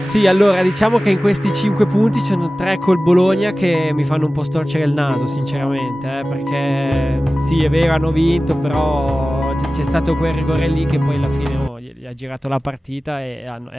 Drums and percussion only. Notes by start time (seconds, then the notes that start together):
6.92 cajon bass
7.14 cajon slap
7.27 cajon bass
7.37 cajon slap
7.60 cajon bass
7.82 cajon slap
8.06 cajon slap
8.28 cajon slap
8.36 cajon slap
8.43 cajon slap
8.51 cajon bass
8.74 cajon bass
8.96 cajon slap
9.08 cajon bass
9.19 cajon slap
9.42 cajon slap
9.49 cajon slap
9.57 cajon slap
9.64 cajon slap
9.72 cajon slap
9.80 cajon slap
9.87 cajon bass
10.10 cajon slap
10.33 cajon slap
10.55 cajon bass
10.78 cajon slap
10.90 cajon bass
11.24 cajon bass
11.45 cajon slap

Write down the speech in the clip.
eh. Sì, allora diciamo che in questi 5 punti ci sono 3 col Bologna che mi fanno un po' storcere il naso, so. sinceramente, eh, perché mm, sì, è vero, hanno vinto, però c- c'è stato quel rigore lì che poi alla fine oh, gli, gli ha girato la partita e hanno, e